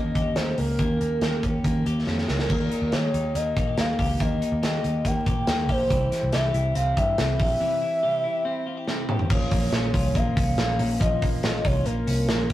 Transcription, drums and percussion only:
0.15 kick medium
0.15 closed hi-hat medium
0.36 snare loud
0.36 closed hi-hat medium
0.58 open hi-hat medium
0.79 kick medium
0.79 closed hi-hat medium
1.01 closed hi-hat medium
1.22 snare medium
1.22 closed hi-hat medium
1.43 kick medium
1.43 closed hi-hat medium
1.64 kick medium
1.64 closed hi-hat medium
1.86 closed hi-hat medium
2.07 snare medium
2.18 snare medium
2.28 snare medium
2.39 snare medium
2.50 kick loud
2.50 crash medium
2.72 closed hi-hat medium
2.92 snare medium
2.92 closed hi-hat medium
3.14 closed hi-hat medium
3.35 closed hi-hat medium
3.57 kick medium
3.57 closed hi-hat medium
3.77 snare loud
3.77 closed hi-hat medium
3.99 kick medium
3.99 open hi-hat medium
4.20 kick medium
4.20 closed hi-hat medium
4.42 closed hi-hat medium
4.63 snare loud
4.63 closed hi-hat medium
4.84 closed hi-hat medium
5.05 kick medium
5.05 closed hi-hat medium
5.26 kick medium
5.26 closed hi-hat medium
5.47 snare loud
5.47 closed hi-hat medium
5.69 kick medium
5.69 open hi-hat medium
5.90 kick loud
5.90 closed hi-hat medium
6.12 snare soft
6.12 closed hi-hat medium
6.33 snare medium
6.33 closed hi-hat medium
6.54 closed hi-hat medium
6.75 closed hi-hat medium
6.97 kick loud
6.97 closed hi-hat medium
7.18 snare loud
7.18 closed hi-hat medium
7.40 kick medium
7.40 open hi-hat medium
8.88 snare medium
9.09 mid tom medium
9.19 floor tom medium
9.30 kick loud
9.30 crash medium
9.51 kick medium
9.51 hi-hat pedal medium
9.51 open hi-hat medium
9.72 snare loud
9.72 hi-hat pedal medium
9.72 open hi-hat medium
9.94 kick medium
9.94 hi-hat pedal medium
9.94 open hi-hat medium
10.15 kick medium
10.15 hi-hat pedal medium
10.15 open hi-hat medium
10.37 kick medium
10.37 hi-hat pedal medium
10.37 open hi-hat medium
10.58 snare loud
10.58 hi-hat pedal medium
10.58 open hi-hat medium
10.79 hi-hat pedal medium
10.79 open hi-hat medium
11.01 kick loud
11.01 hi-hat pedal medium
11.01 open hi-hat medium
11.22 kick medium
11.22 hi-hat pedal medium
11.22 open hi-hat medium
11.43 snare loud
11.43 hi-hat pedal medium
11.43 open hi-hat medium
11.65 kick loud
11.65 hi-hat pedal medium
11.65 open hi-hat medium
11.86 hi-hat pedal medium
11.86 open hi-hat medium
12.07 hi-hat pedal medium
12.07 open hi-hat medium
12.29 snare loud
12.29 hi-hat pedal medium
12.29 open hi-hat medium
12.50 kick loud
12.50 hi-hat pedal medium
12.50 open hi-hat medium

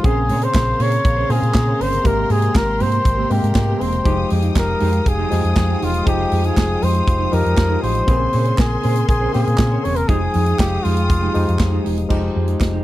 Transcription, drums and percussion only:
0.04 kick loud
0.04 closed hi-hat medium
0.29 open hi-hat medium
0.42 closed hi-hat soft
0.54 kick loud
0.54 snare loud
0.54 clap loud
0.54 closed hi-hat medium
0.80 open hi-hat medium
0.92 closed hi-hat medium
1.05 kick loud
1.05 closed hi-hat medium
1.30 snare soft
1.30 open hi-hat medium
1.43 closed hi-hat soft
1.54 kick loud
1.54 snare loud
1.54 clap loud
1.54 closed hi-hat medium
1.81 open hi-hat medium
1.93 closed hi-hat soft
2.05 kick loud
2.05 closed hi-hat medium
2.30 open hi-hat medium
2.42 closed hi-hat soft
2.55 kick loud
2.55 snare loud
2.55 clap loud
2.55 closed hi-hat medium
2.80 open hi-hat medium
2.92 closed hi-hat medium
3.05 kick loud
3.05 closed hi-hat medium
3.30 open hi-hat medium
3.44 closed hi-hat soft
3.55 kick loud
3.55 snare loud
3.55 clap medium
3.55 closed hi-hat medium
3.81 open hi-hat medium
3.92 closed hi-hat soft
4.05 kick loud
4.05 closed hi-hat medium
4.30 open hi-hat medium
4.42 closed hi-hat soft
4.55 kick loud
4.55 snare loud
4.55 clap loud
4.55 closed hi-hat medium
4.80 open hi-hat medium
4.93 closed hi-hat medium
5.06 kick loud
5.06 closed hi-hat medium
5.31 snare soft
5.31 open hi-hat medium
5.45 closed hi-hat soft
5.56 kick loud
5.56 snare loud
5.56 clap medium
5.56 closed hi-hat medium
5.82 open hi-hat medium
5.94 closed hi-hat soft
6.07 kick loud
6.07 closed hi-hat medium
6.32 open hi-hat medium
6.44 closed hi-hat soft
6.57 kick loud
6.57 snare loud
6.57 clap medium
6.57 closed hi-hat medium
6.82 open hi-hat medium
6.94 closed hi-hat soft
7.08 kick loud
7.08 closed hi-hat medium
7.33 open hi-hat medium
7.46 closed hi-hat soft
7.57 kick loud
7.57 snare loud
7.57 clap loud
7.57 closed hi-hat medium
7.83 open hi-hat medium
7.95 closed hi-hat soft
8.08 kick loud
8.08 closed hi-hat medium
8.33 open hi-hat medium
8.45 closed hi-hat soft
8.58 kick loud
8.58 snare loud
8.58 clap loud
8.58 closed hi-hat medium
8.83 open hi-hat medium
8.96 closed hi-hat medium
9.09 kick loud
9.09 closed hi-hat medium
9.34 snare soft
9.34 open hi-hat medium
9.47 closed hi-hat soft
9.57 kick loud
9.57 snare loud
9.57 clap loud
9.57 closed hi-hat medium
9.85 open hi-hat medium
9.96 closed hi-hat medium
10.09 kick loud
10.09 closed hi-hat medium
10.34 open hi-hat medium
10.46 closed hi-hat soft
10.59 kick loud
10.59 snare loud
10.59 clap loud
10.59 closed hi-hat medium
10.85 open hi-hat medium
10.97 closed hi-hat medium
11.10 kick loud
11.10 closed hi-hat medium
11.35 open hi-hat medium
11.49 closed hi-hat soft
11.59 kick loud
11.59 snare loud
11.59 clap loud
11.59 closed hi-hat medium
11.86 open hi-hat medium
11.97 closed hi-hat soft
12.10 kick loud
12.10 crash medium
12.48 closed hi-hat soft
12.61 kick loud
12.61 snare medium
12.61 clap medium
12.61 closed hi-hat medium

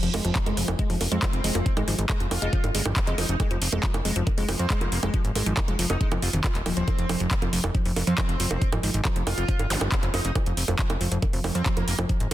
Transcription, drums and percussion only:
0.03 closed hi-hat medium
0.14 open hi-hat loud
0.14 high bongo medium
0.25 closed hi-hat medium
0.35 kick loud
0.35 clap loud
0.35 closed hi-hat medium
0.46 closed hi-hat medium
0.46 high bongo soft
0.57 open hi-hat loud
0.68 closed hi-hat medium
0.68 high bongo medium
0.79 kick loud
0.79 closed hi-hat medium
0.90 open hi-hat medium
1.01 open hi-hat loud
1.01 high bongo soft
1.12 closed hi-hat medium
1.22 kick loud
1.22 clap loud
1.22 closed hi-hat medium
1.22 high bongo medium
1.33 closed hi-hat medium
1.44 open hi-hat loud
1.55 closed hi-hat medium
1.55 high bongo soft
1.66 kick loud
1.66 closed hi-hat medium
1.77 closed hi-hat medium
1.77 high bongo medium
1.88 open hi-hat loud
1.99 closed hi-hat medium
2.09 kick loud
2.09 clap loud
2.09 closed hi-hat medium
2.09 high bongo soft
2.20 closed hi-hat medium
2.31 open hi-hat loud
2.31 high bongo medium
2.42 closed hi-hat medium
2.53 kick loud
2.53 closed hi-hat medium
2.64 closed hi-hat medium
2.64 high bongo soft
2.75 open hi-hat loud
2.86 closed hi-hat medium
2.86 high bongo medium
2.96 kick loud
2.96 clap loud
2.96 closed hi-hat medium
3.07 clap soft
3.07 closed hi-hat medium
3.18 open hi-hat loud
3.18 high bongo soft
3.29 closed hi-hat medium
3.40 kick loud
3.40 closed hi-hat medium
3.40 high bongo medium
3.51 closed hi-hat medium
3.62 open hi-hat loud
3.72 closed hi-hat medium
3.72 high bongo soft
3.83 kick loud
3.83 clap loud
3.83 closed hi-hat medium
3.94 closed hi-hat medium
3.94 high bongo medium
4.05 open hi-hat loud
4.16 closed hi-hat medium
4.27 kick loud
4.27 closed hi-hat medium
4.27 high bongo soft
4.38 open hi-hat medium
4.49 open hi-hat loud
4.49 high bongo medium
4.59 closed hi-hat medium
4.70 kick loud
4.70 clap loud
4.70 closed hi-hat medium
4.81 closed hi-hat medium
4.81 high bongo soft
4.92 open hi-hat loud
5.03 closed hi-hat medium
5.03 high bongo medium
5.14 kick loud
5.14 closed hi-hat medium
5.25 closed hi-hat medium
5.36 open hi-hat loud
5.36 high bongo soft
5.46 closed hi-hat medium
5.57 kick loud
5.57 clap loud
5.57 closed hi-hat medium
5.57 high bongo medium
5.68 closed hi-hat medium
5.79 open hi-hat loud
5.90 closed hi-hat medium
5.90 high bongo soft
6.01 kick loud
6.01 closed hi-hat medium
6.12 closed hi-hat medium
6.12 high bongo medium
6.22 open hi-hat loud
6.33 closed hi-hat medium
6.44 kick loud
6.44 clap loud
6.44 closed hi-hat medium
6.44 high bongo soft
6.55 clap soft
6.55 closed hi-hat medium
6.66 open hi-hat loud
6.66 high bongo medium
6.77 closed hi-hat medium
6.88 kick loud
6.88 closed hi-hat medium
6.88 high bongo soft
6.99 closed hi-hat medium
7.09 open hi-hat loud
7.09 high bongo medium
7.20 closed hi-hat medium
7.31 kick loud
7.31 clap loud
7.31 closed hi-hat medium
7.42 closed hi-hat medium
7.42 high bongo soft
7.53 open hi-hat loud
7.64 closed hi-hat medium
7.64 high bongo medium
7.75 kick loud
7.75 closed hi-hat medium
7.86 open hi-hat medium
7.96 open hi-hat loud
7.96 high bongo soft
8.07 closed hi-hat medium
8.18 kick loud
8.18 clap loud
8.18 closed hi-hat medium
8.18 high bongo medium
8.29 closed hi-hat medium
8.40 open hi-hat loud
8.51 closed hi-hat medium
8.51 high bongo soft
8.62 kick loud
8.62 closed hi-hat medium
8.72 closed hi-hat medium
8.72 high bongo medium
8.83 open hi-hat loud
8.94 closed hi-hat medium
9.05 kick loud
9.05 clap loud
9.05 closed hi-hat medium
9.05 high bongo soft
9.16 closed hi-hat medium
9.27 open hi-hat loud
9.27 high bongo medium
9.38 closed hi-hat medium
9.49 kick loud
9.49 closed hi-hat medium
9.59 closed hi-hat medium
9.59 high bongo soft
9.70 open hi-hat loud
9.81 closed hi-hat medium
9.81 high bongo medium
9.92 kick loud
9.92 clap loud
9.92 closed hi-hat medium
10.03 clap soft
10.03 closed hi-hat medium
10.14 open hi-hat loud
10.14 high bongo soft
10.25 closed hi-hat medium
10.35 kick loud
10.35 closed hi-hat medium
10.35 high bongo medium
10.46 closed hi-hat medium
10.57 open hi-hat medium
10.68 closed hi-hat medium
10.68 high bongo soft
10.79 kick loud
10.79 clap loud
10.79 closed hi-hat medium
10.90 closed hi-hat medium
10.90 high bongo medium
11.01 open hi-hat loud
11.12 closed hi-hat medium
11.22 kick loud
11.22 closed hi-hat medium
11.22 high bongo soft
11.33 open hi-hat medium
11.44 open hi-hat loud
11.44 high bongo medium
11.55 closed hi-hat medium
11.66 kick loud
11.66 clap loud
11.66 closed hi-hat medium
11.77 closed hi-hat medium
11.77 high bongo soft
11.88 open hi-hat loud
11.99 closed hi-hat medium
11.99 high bongo medium
12.09 kick loud
12.09 closed hi-hat medium
12.20 closed hi-hat medium

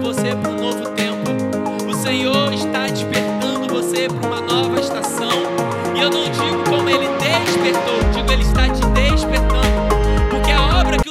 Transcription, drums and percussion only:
0.05 closed hi-hat soft
0.18 closed hi-hat medium
0.18 mid tom medium
0.31 closed hi-hat soft
0.44 closed hi-hat soft
0.58 closed hi-hat soft
0.71 closed hi-hat medium
0.85 closed hi-hat soft
0.99 clap medium
0.99 closed hi-hat soft
1.12 closed hi-hat soft
1.26 closed hi-hat medium
1.26 mid tom medium
1.39 closed hi-hat soft
1.53 closed hi-hat soft
1.66 closed hi-hat soft
1.79 closed hi-hat medium
1.93 closed hi-hat soft
1.93 mid tom medium
2.07 closed hi-hat soft
2.20 closed hi-hat soft
2.34 closed hi-hat medium
2.34 mid tom medium
2.47 closed hi-hat soft
2.61 closed hi-hat soft
2.74 closed hi-hat soft
2.88 closed hi-hat medium
2.88 mid tom medium
3.01 closed hi-hat soft
3.15 clap medium
3.15 closed hi-hat soft
3.28 closed hi-hat soft
3.42 closed hi-hat medium
3.55 closed hi-hat soft
3.69 closed hi-hat soft
3.82 closed hi-hat soft
3.96 closed hi-hat medium
4.09 closed hi-hat soft
4.09 mid tom medium
4.23 closed hi-hat soft
4.36 closed hi-hat soft
4.50 closed hi-hat medium
4.50 mid tom medium
4.63 closed hi-hat soft
4.77 closed hi-hat soft
4.91 closed hi-hat soft
5.04 closed hi-hat medium
5.18 closed hi-hat soft
5.31 clap medium
5.31 closed hi-hat soft
5.45 closed hi-hat soft
5.58 closed hi-hat medium
5.58 mid tom medium
5.72 closed hi-hat soft
5.85 closed hi-hat soft
5.99 closed hi-hat soft
6.12 closed hi-hat medium
6.25 closed hi-hat soft
6.25 mid tom medium
6.39 closed hi-hat soft
6.52 closed hi-hat soft
6.66 closed hi-hat medium
6.66 mid tom medium
6.79 closed hi-hat soft
6.93 closed hi-hat soft
7.06 closed hi-hat soft
7.20 closed hi-hat medium
7.20 mid tom medium
7.33 closed hi-hat soft
7.47 clap medium
7.47 closed hi-hat soft
7.61 closed hi-hat soft
7.74 closed hi-hat medium
7.88 closed hi-hat soft
8.01 kick loud
8.01 closed hi-hat soft
8.15 closed hi-hat soft
8.28 closed hi-hat medium
8.42 closed hi-hat soft
8.42 mid tom medium
8.55 kick loud
8.55 closed hi-hat soft
8.69 closed hi-hat soft
8.82 closed hi-hat medium
8.82 mid tom medium
8.96 closed hi-hat soft
9.09 kick loud
9.09 closed hi-hat soft
9.23 closed hi-hat soft
9.36 closed hi-hat medium
9.50 closed hi-hat soft
9.63 kick loud
9.63 clap medium
9.63 closed hi-hat soft
9.77 closed hi-hat soft
9.90 closed hi-hat medium
9.90 mid tom medium
10.04 closed hi-hat soft
10.17 kick loud
10.17 closed hi-hat soft
10.31 closed hi-hat soft
10.44 closed hi-hat medium
10.58 closed hi-hat soft
10.58 mid tom medium
10.71 kick loud
10.71 closed hi-hat soft
10.85 closed hi-hat soft
10.99 closed hi-hat medium
10.99 mid tom medium

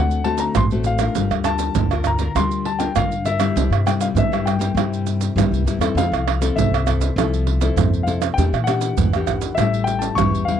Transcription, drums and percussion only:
0.11 pandeiro soft
0.11 maracas soft
0.24 pandeiro medium
0.38 pandeiro medium
0.38 maracas medium
0.55 pandeiro medium
0.55 tamborim medium
0.55 maracas medium
0.55 surdo loud
0.71 pandeiro soft
0.71 maracas soft
0.84 pandeiro medium
0.84 maracas medium
0.99 pandeiro medium
0.99 tamborim medium
0.99 maracas medium
1.15 pandeiro medium
1.15 maracas medium
1.15 surdo medium
1.31 pandeiro soft
1.31 tamborim medium
1.31 maracas soft
1.44 pandeiro medium
1.44 tamborim medium
1.44 maracas medium
1.59 pandeiro medium
1.59 maracas medium
1.75 pandeiro medium
1.75 maracas medium
1.75 surdo loud
1.91 pandeiro soft
1.91 tamborim medium
1.91 maracas soft
2.04 pandeiro medium
2.04 tamborim medium
2.04 maracas medium
2.04 surdo medium
2.19 pandeiro medium
2.19 maracas medium
2.36 pandeiro medium
2.36 tamborim medium
2.36 maracas medium
2.36 surdo medium
2.51 pandeiro soft
2.51 maracas soft
2.65 pandeiro medium
2.80 pandeiro medium
2.80 maracas medium
2.96 pandeiro medium
2.96 tamborim medium
2.96 maracas medium
2.96 surdo loud
3.12 pandeiro soft
3.12 maracas soft
3.25 pandeiro medium
3.25 maracas medium
3.40 pandeiro medium
3.40 tamborim medium
3.40 maracas medium
3.57 pandeiro medium
3.57 maracas medium
3.57 surdo medium
3.73 pandeiro soft
3.73 tamborim medium
3.73 maracas soft
3.87 pandeiro medium
3.87 tamborim medium
3.87 maracas medium
4.01 pandeiro medium
4.01 maracas medium
4.17 pandeiro medium
4.17 maracas medium
4.17 surdo loud
4.33 pandeiro soft
4.33 tamborim medium
4.33 maracas soft
4.47 pandeiro medium
4.47 tamborim medium
4.47 maracas medium
4.61 pandeiro medium
4.61 maracas medium
4.77 pandeiro medium
4.77 tamborim medium
4.77 maracas medium
4.77 surdo medium
4.94 pandeiro soft
4.94 maracas soft
5.07 pandeiro medium
5.07 maracas medium
5.21 pandeiro medium
5.21 maracas medium
5.38 pandeiro medium
5.38 tamborim medium
5.38 maracas medium
5.38 surdo loud
5.54 pandeiro soft
5.54 maracas soft
5.68 pandeiro medium
5.68 maracas medium
5.81 pandeiro medium
5.81 tamborim medium
5.81 maracas medium
5.98 pandeiro medium
5.98 maracas medium
5.98 surdo medium
6.14 pandeiro soft
6.14 tamborim medium
6.14 maracas soft
6.28 pandeiro medium
6.28 tamborim medium
6.42 pandeiro medium
6.42 maracas medium
6.58 pandeiro medium
6.58 maracas medium
6.58 surdo loud
6.74 pandeiro soft
6.74 tamborim medium
6.74 maracas soft
6.87 pandeiro medium
6.87 tamborim medium
6.87 maracas medium
6.87 surdo medium
7.01 pandeiro medium
7.01 maracas medium
7.18 pandeiro medium
7.18 tamborim medium
7.18 maracas medium
7.18 surdo medium
7.34 pandeiro soft
7.34 maracas soft
7.47 pandeiro medium
7.61 pandeiro medium
7.61 maracas medium
7.78 pandeiro medium
7.78 tamborim medium
7.78 maracas medium
7.78 surdo loud
7.94 pandeiro soft
7.94 maracas soft
8.08 pandeiro medium
8.08 maracas medium
8.22 pandeiro medium
8.22 tamborim medium
8.22 maracas medium
8.38 pandeiro medium
8.38 maracas medium
8.38 surdo medium
8.54 pandeiro soft
8.54 tamborim medium
8.54 maracas soft
8.67 pandeiro medium
8.67 tamborim medium
8.67 maracas medium
8.81 pandeiro medium
8.81 maracas medium
8.97 pandeiro medium
8.97 maracas medium
8.97 surdo loud
9.13 pandeiro soft
9.13 tamborim medium
9.13 maracas soft
9.27 pandeiro medium
9.27 tamborim medium
9.27 maracas medium
9.27 surdo medium
9.41 pandeiro medium
9.41 maracas medium
9.58 pandeiro medium
9.58 tamborim medium
9.58 maracas medium
9.58 surdo medium
9.74 pandeiro soft
9.74 maracas soft
9.87 pandeiro medium
9.87 maracas medium
10.02 pandeiro medium
10.02 maracas medium
10.18 pandeiro medium
10.18 tamborim medium
10.18 maracas medium
10.18 surdo loud
10.35 pandeiro soft
10.35 maracas soft
10.48 pandeiro medium

